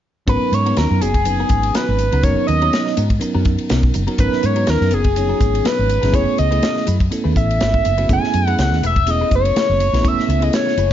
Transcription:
0.27 G#1 F#3 B3 C#4 D#4 F#4 A#4 B4, kick, hi-hat pedal, ride
0.41 muted clean electric guitar stroke
0.52 G#2 C#5, muted clean electric guitar stroke, hi-hat pedal, ride
0.65 F#3 B3 C#4 D#4 F#4 A#4, ride
0.77 D#2 A#4, snare, hi-hat pedal, ride
0.91 F#2, muted clean electric guitar stroke
1.01 F#1 B3 C#4 D#4 F#4 G#4 A#4, hi-hat pedal, ride
1.14 kick, ride
1.24 F#3 B3 C#4 D#4 B4, muted clean electric guitar stroke, hi-hat pedal, ride
1.40 B3 C#4 F#4 A#4
1.49 G#1, kick, hi-hat pedal, ride
1.63 ride
1.75 B3 C#4 F#4 A#4 B4, snare, hi-hat pedal, ride
1.89 G#1, muted clean electric guitar stroke
1.99 muted clean electric guitar stroke, hi-hat pedal, ride
2.11 C#2 F#3 B3 C#4 D#4 F#4 A#4, ride
2.23 F#1 F#3 B3 C#4 D#4 A#4 C#5, kick, hi-hat pedal, ride
2.37 muted clean electric guitar stroke
2.47 D#2 D#5, muted clean electric guitar stroke, hi-hat pedal, ride
2.61 F#3 B3 C#4 D#4 F#4 A#4 C#5, ride
2.73 snare, hi-hat pedal, ride
2.85 muted clean electric guitar stroke, snare
2.95 G#2 B3 C#4 D#4 F#4 A#4, hi-hat pedal, ride
3.10 muted clean electric guitar stroke, kick, ride
3.19 F#3 B3 C#4 D#4 A#4, muted clean electric guitar stroke, muted fretless electric bass stroke, hi-hat pedal, ride
3.35 F#2 B3 C#4 F#4 A#4
3.45 kick, hi-hat pedal, ride
3.58 ride
3.70 B1 B3 C#4 F#4 A#4, snare, hi-hat pedal, ride
3.83 kick
3.94 F#1, muted clean electric guitar stroke, hi-hat pedal, ride
4.07 F#3 B3 C#4 D#4 F#4 A#4, ride
4.18 G#1 F#3 B3 C#4 D#4 A#4 B4, kick, hi-hat pedal, ride
4.32 muted clean electric guitar stroke, muted fretless electric bass stroke, snare
4.43 G#2 C#5, muted clean electric guitar stroke, hi-hat pedal, ride
4.55 F#3 B3 C#4 D#4 F#4 A#4 B4, ride
4.67 D#2 A#4, snare, hi-hat pedal, ride
4.81 F#2, muted clean electric guitar stroke, snare
4.91 F#1 B3 C#4 F#4 G#4 A#4, hi-hat pedal, ride
5.04 muted clean electric guitar stroke, kick, ride
5.16 F#3 B3 C#4 D#4 C#5, muted clean electric guitar stroke, hi-hat pedal, ride
5.29 B3 C#4 F#4 A#4
5.41 G#1, kick, hi-hat pedal, ride
5.55 ride
5.64 B3 C#4 F#4 A#4 B4, snare, hi-hat pedal, ride
5.77 G#1, muted clean electric guitar stroke
5.89 muted clean electric guitar stroke, hi-hat pedal, ride
6.01 G#1 F#3 B3 C#4 D#4 F#4 G#4 A#4, snare, ride
6.12 F#1 A3 B3 C#4 E4 G#4 B4 C#5, kick, hi-hat pedal, ride
6.27 muted clean electric guitar stroke
6.38 C#2 D#5, muted clean electric guitar stroke, hi-hat pedal, ride
6.51 A3 B3 C#4 E4 G#4 B4, ride
6.63 snare, hi-hat pedal, ride
6.76 muted clean electric guitar stroke, snare
6.86 F#2 A3 E4 G#4 B4, hi-hat pedal, ride
7.00 muted clean electric guitar stroke, kick, ride
7.10 A3 B3 C#4 E4 A4, muted clean electric guitar stroke, muted fretless electric bass stroke, hi-hat pedal, ride
7.24 D#2 A3 E4 G#4 B4
7.35 A1 E5, muted clean electric guitar stroke, kick, hi-hat pedal, ride
7.51 ride
7.60 G#1 A3 E4 G#4 B4, snare, hi-hat pedal, ride
7.74 muted clean electric guitar stroke, kick
7.85 F#1, muted clean electric guitar stroke, hi-hat pedal, ride
7.97 A3 B3 C#4 E4 F#4 G#4 B4, ride
8.09 F#1 A3 B3 C#4 E4 G#4, kick, hi-hat pedal, ride
8.13 G#5
8.23 muted clean electric guitar stroke, muted fretless electric bass stroke, snare
8.34 F#2, muted clean electric guitar stroke, hi-hat pedal, ride
8.47 A3 B3 C#4 E4 G#4 B4 F#5, ride
8.59 C#2 F#5, snare, hi-hat pedal, ride
8.71 D#2, muted clean electric guitar stroke, snare
8.82 E1 A3 E4 G#4 A4 B4, hi-hat pedal, ride
8.86 E5
8.96 muted clean electric guitar stroke, kick, ride
9.07 A3 B3 C#4 E4 G#4 D#5, muted clean electric guitar stroke, hi-hat pedal, ride
9.21 A3 E4 G#4 B4
9.31 F#1, kick, hi-hat pedal, ride
9.35 C#5
9.45 ride
9.56 A3 E4 G#4 B4, muted fretless electric bass stroke, snare, hi-hat pedal, ride
9.69 F#1, muted clean electric guitar stroke
9.80 muted clean electric guitar stroke, hi-hat pedal, ride
9.92 B1 A3 B3 C#4 E4 G#4 B4, snare, ride
10.02 E1 A3 B3 C#4 E4 A4, kick, hi-hat pedal, ride
10.08 E5
10.19 muted clean electric guitar stroke, snare
10.28 C#2, muted clean electric guitar stroke, hi-hat pedal, ride
10.39 A3 B3 C#4 E4 G#4 B4, ride
10.43 A3 D#5
10.53 C#5, snare, hi-hat pedal, ride
10.66 muted clean electric guitar stroke, snare
10.76 F#1 A3 E4 G#4 B4, hi-hat pedal, ride

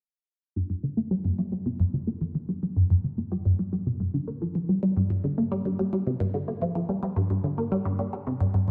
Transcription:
0.56 G2
0.70 G2
0.84 D3
0.97 A#3
1.11 G3
1.25 G2
1.39 G3
1.52 G3
1.66 C3
1.80 G2
1.94 D3
2.07 A#3
2.21 F3
2.35 F3
2.49 G3
2.63 G3
2.76 G2
2.90 G2
3.04 D3
3.18 A#3
3.32 G3
3.45 G2
3.59 G3
3.73 G3
3.87 C3
4.00 G2
4.14 D3
4.28 A#3
4.42 F3
4.55 F3
4.69 G3
4.83 G3
4.97 G2
5.10 G2
5.24 D3
5.38 A#3
5.52 G3
5.65 G2
5.79 G3
5.93 G3
6.07 C3
6.20 G2
6.34 D3
6.48 A#3
6.62 F3
6.75 F3
6.89 G3
7.03 G3
7.16 G2
7.30 G2
7.44 D3
7.58 A#3
7.72 G3
7.85 G2
7.99 G3
8.13 G3
8.27 C3
8.41 G2
8.54 G2

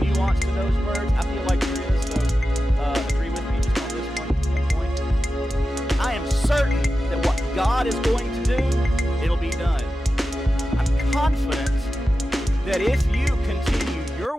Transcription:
Already playing: G#4 C#5
0.01 C#2 C#4
0.15 closed hi-hat
0.28 kick, claves
0.42 B4, closed hi-hat, claves
0.68 E5, kick
0.95 closed hi-hat, claves
1.09 kick
1.22 closed hi-hat
1.49 kick, closed hi-hat
1.62 snare
1.76 closed hi-hat
1.89 kick
2.02 closed hi-hat
2.07 closed hi-hat
2.11 closed hi-hat
2.16 A#1 A#3, closed hi-hat
2.20 closed hi-hat
2.25 closed hi-hat
2.29 F4, kick, closed hi-hat
2.43 claves
2.56 closed hi-hat
2.69 kick
2.76 C#5
2.96 snare
3.09 kick, closed hi-hat, claves
3.36 closed hi-hat
3.50 kick
3.59 kick
3.63 closed hi-hat
3.67 kick
3.76 snare
3.90 closed hi-hat
4.17 closed hi-hat, claves
4.30 C#2 C#4, kick
4.43 closed hi-hat
4.57 claves
4.70 kick, closed hi-hat, claves
4.77 E5
4.87 B4
4.97 closed hi-hat
5.10 kick
5.24 closed hi-hat, claves
5.50 kick, closed hi-hat
5.55 kick
5.59 kick
5.77 closed hi-hat
5.91 kick, snare
6.04 closed hi-hat
6.31 kick, closed hi-hat
6.44 A#1 A#3, kick
6.50 F4
6.58 closed hi-hat
6.71 claves
6.84 kick, closed hi-hat, claves
7.21 C#5, kick, snare
7.38 closed hi-hat, claves
7.65 kick, closed hi-hat
7.91 closed hi-hat
8.05 kick, snare
8.18 closed hi-hat
8.45 kick, closed hi-hat
8.58 C#2 C#4, claves
8.72 closed hi-hat
8.85 kick, claves
8.95 B4, closed hi-hat, claves
9.15 E5
9.25 kick
9.52 closed hi-hat, claves
9.65 kick
9.79 closed hi-hat
10.06 kick, closed hi-hat
10.19 snare
10.33 closed hi-hat
10.46 kick
10.59 closed hi-hat
10.73 A#1 A#3
10.86 kick, closed hi-hat
10.99 F4, claves
11.13 closed hi-hat, claves
11.26 kick
11.53 snare
11.60 C#5
11.66 kick, closed hi-hat, claves
11.93 closed hi-hat
12.07 kick
12.20 closed hi-hat
12.33 snare
12.47 kick, closed hi-hat
12.73 closed hi-hat, claves
12.80 claves
12.87 C#2 C#4, claves
12.94 claves
13.00 kick, closed hi-hat
13.06 G#4
13.14 E5, claves
13.27 kick, closed hi-hat, claves
13.32 B4
13.67 kick, snare
13.70 kick
13.72 kick, snare
13.76 kick
13.79 kick, snare, closed hi-hat, claves
13.87 snare
14.08 closed hi-hat

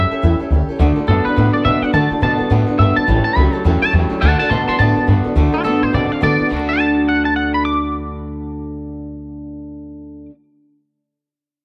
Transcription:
Already playing: G3 C#4 G4 A4 E5
0.11 G3 C#4 G4 A4, muted upright bass stroke
0.22 E2 A2 E3 G3 C#4 G4 A4
0.39 G3 C#4 G4 A4, muted upright bass stroke
0.51 D2 G3 C#4 G4 A4
0.68 C#4 G4 A4, muted upright bass stroke
0.72 G3
0.79 D2 D3 A3 D4 F#4 A4
0.96 D4 F#4 A4
1.07 F#2 D3 A3 B3 D4 F#4 A4
1.25 D4 F#4 A4 B4, muted upright bass stroke
1.36 A2 D3 A3 B3 D4 F#4 A4
1.53 D4 F#4 A4 D5, muted upright bass stroke
1.64 B2 D3 A3 B3 D4 F#4 A4 E5
1.82 D4 F#4 A4 F#5, muted upright bass stroke
1.93 D3 A3 D4 F#4 A4 A5
2.10 D4 F#4 A4, muted upright bass stroke
2.21 B2 D3 A3 B3 D4 F#4 A4 A5
2.38 D4 F#4 A4, muted upright bass stroke
2.50 A2 D3 A3 B3 D4 F#4 A4
2.67 D4 F#4 A4, muted upright bass stroke
2.78 G2 D3 A3 B3 D4 F#4 A4 E5
2.96 D4 F#4 A4 A5, muted upright bass stroke
3.07 A1 A2 E3 G3 C#4 G4 A4
3.24 C#4 G4 A4 A5
3.28 G3
3.35 C#2 A2 F#3 G3 C#4 G4 A4 B5
3.53 G3 C#4 G4 A4 A5
3.64 E2 A2 E3 F#3 G3 C#4 G4 A4
3.82 G3 C#4 G4 A5, muted upright bass stroke
3.92 E2 A2 F#3 G3 C#4 G4 A4
4.10 G3 C#4 G4 A4, muted upright bass stroke
4.21 D2 D3 A3 D4 F#4 A4 F#5 A5
4.38 F#4 A4 F#5 A5
4.42 D4
4.49 B2 D3 A3 B3 D4 F#4 A4 A5 C6
4.68 D4 F#4 A4 A5 C6, muted upright bass stroke
4.79 A2 D3 A3 B3 D4 F#4 A4 A5
4.96 D4 F#4 A4, muted upright bass stroke
5.07 G2 D3 A3 B3 D4 F#4 A4
5.24 D4 F#4 A4, muted upright bass stroke
5.35 D2 D3 A3 D4 F#4 A4
5.53 D4 F4 F#4 A4
5.64 F#2 D3 A3 B3 D4 F#4 A4
5.83 A2 D4 F#4 C5
5.92 B2 D3 A3 C4 D4 F#4 A4 D5
6.10 D4 F#4 A4 F5, muted upright bass stroke
6.21 D3 A3 B3 D4 F#4 A4 D5
6.40 D4 F#4, muted upright bass stroke
6.46 D3 A3
6.51 D2 A3 D4 F#4
6.56 F#4 A4
6.69 F#5
6.80 A5
7.09 F#5
7.25 A5
7.36 F#5
7.54 B5
7.65 D6

